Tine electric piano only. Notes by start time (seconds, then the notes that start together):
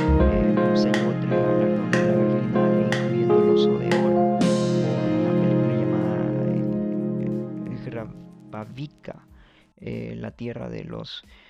Already playing: F3 D#4 A#4
0.19 G#3 F4 C5
0.57 G#3 F4 C5
1.31 G#3 F4 C5
1.93 G#3 F4 C5
2.55 G#3 F4 C5
3.29 G#3 F4 G#4
3.91 G#3 F4 C5 G#5
4.16 F5
4.39 G#3 F4 C5